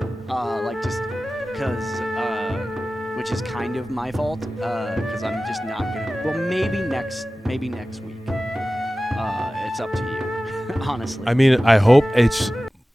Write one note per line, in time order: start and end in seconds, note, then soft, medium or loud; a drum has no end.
0.00 3.30 A2 medium
0.00 tombak dum medium
0.00 frame drum medium
0.28 tombak tek medium
0.28 frame drum medium
0.42 0.68 G#4 medium
0.71 1.12 A4 medium
0.84 frame drum medium
0.84 tombak dum medium
1.10 1.26 B4 medium
1.10 tombak tek medium
1.10 frame drum medium
1.24 1.31 C#5 medium
1.30 1.41 D5 medium
1.40 1.45 C#5 medium
1.40 tombak ka soft
1.46 1.56 B4 medium
1.55 2.54 A4 medium
1.66 frame drum medium
1.66 tombak dum medium
1.94 tombak tek medium
1.94 frame drum medium
2.49 2.65 B4 medium
2.49 frame drum medium
2.49 tombak dum medium
2.64 3.41 A4 medium
2.64 2.69 A#4 medium
2.77 tombak tek medium
2.77 frame drum medium
3.05 tombak ka soft
3.31 6.61 A2 medium
3.31 frame drum medium
3.31 tombak dum medium
3.40 3.50 B4 medium
3.49 3.59 A4 medium
3.58 3.69 G#4 medium
3.58 tombak tek medium
3.58 frame drum medium
3.68 3.77 A4 medium
4.14 frame drum medium
4.14 tombak dum medium
4.42 tombak tek medium
4.42 frame drum medium
4.57 4.87 B4 medium
4.70 tombak ka soft
4.86 5.02 C#5 medium
4.96 tombak dum medium
4.96 frame drum medium
5.01 5.20 D5 medium
5.21 5.35 E5 medium
5.21 tombak tek medium
5.21 frame drum medium
5.34 5.46 F#5 medium
5.45 5.57 G#5 medium
5.52 5.65 F#5 medium
5.52 tombak ka soft
5.66 5.76 E5 medium
5.78 5.98 F#5 medium
5.78 tombak dum medium
5.78 frame drum medium
5.96 6.12 E5 medium
6.07 6.16 D5 medium
6.07 tombak tek medium
6.07 frame drum medium
6.14 6.25 C#5 medium
6.21 6.39 D5 medium
6.21 tombak ka medium
6.34 7.29 C#5 medium
6.34 tombak tek medium
6.49 tombak ka medium
6.62 9.91 A2 medium
6.62 frame drum medium
6.62 tombak dum medium
6.91 tombak tek medium
6.91 frame drum medium
7.45 frame drum medium
7.45 tombak dum medium
7.73 tombak tek medium
7.73 frame drum medium
8.02 tombak ka soft
8.28 8.57 E5 medium
8.28 frame drum medium
8.28 tombak dum medium
8.55 8.99 F#5 loud
8.55 tombak tek medium
8.55 frame drum medium
8.97 9.26 G#5 medium
9.11 tombak dum medium
9.11 frame drum medium
9.25 9.51 A5 medium
9.39 tombak tek medium
9.39 frame drum medium
9.52 9.81 A5 medium
9.67 tombak ka soft
9.80 10.88 A4 medium
9.92 12.68 A2 medium
9.92 frame drum medium
9.92 tombak dum medium
10.21 tombak tek medium
10.21 frame drum medium
10.76 tombak dum loud
10.76 frame drum medium
11.03 tombak tek medium
11.03 frame drum medium
11.31 tombak ka soft
11.58 tombak dum medium
11.58 frame drum medium
11.85 11.98 E5 loud
11.85 tombak tek medium
11.85 frame drum medium
12.00 12.56 A4 medium
12.40 tombak dum loud
12.40 frame drum medium
12.55 12.65 B4 medium
12.64 12.68 A4 medium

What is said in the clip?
uh, like just because, uh, which is kind of my fault, because I'm just not gonna. Well, maybe next, maybe next week. Uh, it's up to you, honestly. I mean, I hope it's